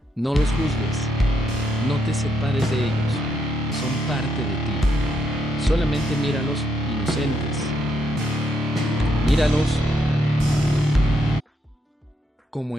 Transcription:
0.34 distorted electric guitar D2 A2 D3, kick, open hi-hat
1.20 kick
1.48 open hi-hat
2.60 snare, open hi-hat
3.14 distorted electric guitar D2 A2 D3
3.70 distorted electric guitar D2 A2 D3, open hi-hat
4.81 distorted electric guitar D2 A2 D3, kick, open hi-hat
5.67 kick
5.95 open hi-hat
7.06 snare, open hi-hat
7.61 distorted electric guitar D2 A2 D3
8.16 distorted electric guitar D2 A2 D3, open hi-hat
8.76 snare
9.00 floor tom
9.28 fingered electric bass D1, distorted electric guitar D2 A2 D3, kick, crash
10.39 fingered electric bass F1, open hi-hat
10.94 fingered electric bass A1, distorted electric guitar D2 A2 D3, kick

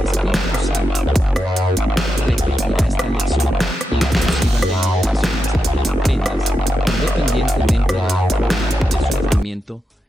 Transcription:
0.04 wobble bass F#1
0.14 closed hi-hat
0.34 snare, closed hi-hat
0.45 wobble bass F#1
0.54 cross-stick, closed hi-hat
0.75 closed hi-hat
0.95 open hi-hat
1.06 wobble bass C#2
1.16 wobble bass F#1, kick, closed hi-hat
1.36 wobble bass F#2, cross-stick, closed hi-hat
1.56 closed hi-hat
1.77 wobble bass G#1, closed hi-hat
1.97 snare, closed hi-hat
2.18 closed hi-hat
2.28 kick
2.38 wobble bass C#2, closed hi-hat
2.58 wobble bass F#1, open hi-hat
2.69 wobble bass F#1
2.79 kick, closed hi-hat
2.99 cross-stick, closed hi-hat
3.20 closed hi-hat
3.30 wobble bass C#2
3.40 open hi-hat
3.51 wobble bass F#1
3.60 snare, closed hi-hat
3.81 cross-stick, closed hi-hat
3.91 wobble bass C#2
4.01 snare, closed hi-hat
4.12 kick, snare, closed hi-hat
4.22 open hi-hat
4.28 snare, closed hi-hat
4.42 wobble bass F#1, kick, closed hi-hat, crash
4.62 wobble bass F#2, cross-stick, closed hi-hat
4.83 closed hi-hat
5.03 wobble bass G#1, closed hi-hat
5.24 snare, closed hi-hat
5.44 closed hi-hat
5.55 kick
5.64 wobble bass C#2, closed hi-hat
5.85 wobble bass F#1, open hi-hat
5.96 wobble bass F#1
6.05 kick, closed hi-hat
6.26 cross-stick, closed hi-hat
6.46 closed hi-hat
6.57 wobble bass F#1
6.67 closed hi-hat
6.87 snare, closed hi-hat
6.98 wobble bass F#1
7.07 cross-stick, closed hi-hat
7.28 closed hi-hat
7.48 open hi-hat
7.59 wobble bass C#2
7.69 wobble bass F#1, kick, closed hi-hat
7.89 wobble bass F#2, cross-stick, closed hi-hat
8.09 closed hi-hat
8.30 wobble bass G#1, closed hi-hat
8.50 snare, closed hi-hat
8.71 closed hi-hat
8.81 kick
8.91 wobble bass C#2, closed hi-hat
9.11 wobble bass F#1, open hi-hat
9.22 wobble bass F#1
9.32 kick, closed hi-hat

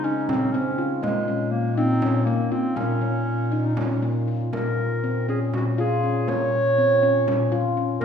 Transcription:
Already playing: bass clarinet C#3
0.04 clarinet C#4, handpan D#4
0.29 clarinet C4, handpan C#4, frame drum
0.52 handpan C4, clarinet C#4
0.78 handpan F4
1.02 bass clarinet A#2, clarinet G#3, handpan A#3, frame drum
1.28 handpan C#4, frame drum
1.51 clarinet A#3
1.76 clarinet C4, handpan D#4
2.02 handpan C#4, frame drum
2.25 clarinet A#3, handpan A#3
2.51 clarinet C4, handpan F4
2.76 bass clarinet A#2, handpan A#3, clarinet C#4, frame drum
3.01 handpan C#4
3.27 frame drum
3.52 handpan D#4, frame drum
3.66 clarinet D#4
3.75 clarinet C#4, handpan C#4, frame drum
3.84 clarinet C4
3.93 clarinet C#4
4.02 handpan A#3
4.28 handpan F4, frame drum
4.53 bass clarinet A#2, handpan A#3, clarinet A#4, frame drum
5.04 handpan C4, frame drum
5.29 handpan C#4, clarinet G#4
5.54 handpan C#4, clarinet F#4, frame drum
5.78 handpan F4, clarinet G#4
6.03 handpan C#4
6.28 handpan A#3, clarinet C#5, frame drum
6.78 handpan C4, frame drum
7.03 handpan C#4
7.27 handpan C#4, frame drum
7.52 handpan F4
7.77 handpan C#4
8.01 bass clarinet A#2, handpan A#3, clarinet A#4, frame drum

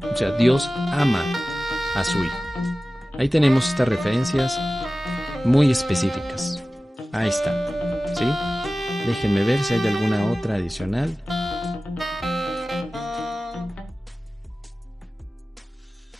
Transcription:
0.03 clean electric guitar D#3, tenor saxophone D4
0.16 muted clean electric guitar stroke
0.28 clean electric guitar D#3
0.41 clean electric guitar F3
0.50 clean electric guitar D3, tenor saxophone F4
0.76 clean electric guitar F3
0.87 tenor saxophone F4
0.99 clean electric guitar D#3, tenor saxophone G4
1.23 clean electric guitar F3
1.34 clean electric guitar D#3, tenor saxophone A#4
1.48 clean electric guitar D3
1.71 clean electric guitar D#3
2.07 clean electric guitar F3
2.32 clean electric guitar G3
2.56 clean electric guitar F3
3.14 clean electric guitar D#3
3.37 clean electric guitar G3
3.43 tenor saxophone D#4
3.62 clean electric guitar F3
3.85 clean electric guitar D#3
3.91 tenor saxophone D#4
3.98 clean electric guitar F3
4.09 clean electric guitar D#3
4.22 clean electric guitar F3
4.34 clean electric guitar D#3
4.38 tenor saxophone F4
4.57 clean electric guitar F3
4.81 clean electric guitar D#3, tenor saxophone D#4
5.05 clean electric guitar F3
5.18 clean electric guitar D#3
5.28 clean electric guitar D3
5.35 tenor saxophone C4
5.53 clean electric guitar D#3
5.90 clean electric guitar F3
6.14 clean electric guitar G3
6.38 clean electric guitar F3
6.99 clean electric guitar D#3
7.21 clean electric guitar G3, tenor saxophone D4
7.45 clean electric guitar F3
7.69 clean electric guitar D#3, tenor saxophone D4
7.81 clean electric guitar F3
7.92 clean electric guitar D#3
8.05 clean electric guitar F3
8.17 clean electric guitar D#3, tenor saxophone F4
8.41 clean electric guitar F3
8.64 clean electric guitar D#3, tenor saxophone G4
8.88 clean electric guitar F3
9.00 clean electric guitar D#3
9.12 clean electric guitar D3, tenor saxophone G4
9.35 clean electric guitar D#3
9.72 clean electric guitar F3
9.95 clean electric guitar G3
10.19 clean electric guitar F3
10.80 clean electric guitar D#3
11.03 muted clean electric guitar stroke
11.28 clean electric guitar F3, tenor saxophone F4
11.51 clean electric guitar D#3
11.62 clean electric guitar F3
11.74 clean electric guitar D#3
11.86 clean electric guitar F3
11.97 clean electric guitar D#3, tenor saxophone D#4
12.22 clean electric guitar F3, tenor saxophone C4
12.47 clean electric guitar D#3
12.69 clean electric guitar F3, tenor saxophone C4
12.82 clean electric guitar D#3
12.94 clean electric guitar D3, tenor saxophone A#3
13.18 clean electric guitar D#3
13.54 clean electric guitar F3
13.77 clean electric guitar G3

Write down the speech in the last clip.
o sea, Dios ama a su Hijo. Ahí tenemos estas referencias muy específicas. Ahí están, ¿sí? Déjenme ver si hay alguna otra adicional.